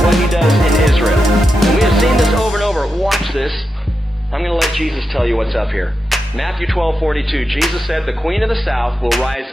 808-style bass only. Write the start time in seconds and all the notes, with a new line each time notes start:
0.04 G#1
0.41 G#2
0.60 G#1
0.79 G#1
0.87 G#1
1.16 G#1
1.54 G#1
1.81 G#1
1.91 G#1
2.19 G#1
2.37 G#1
3.87 G#1
5.19 G#1
6.69 G#1
8.37 G#1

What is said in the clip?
what he does in Israel. And we have seen this over and over. Watch this. I'm going to let Jesus tell you what's up here. Matthew 12:42 Jesus said the queen of the south will rise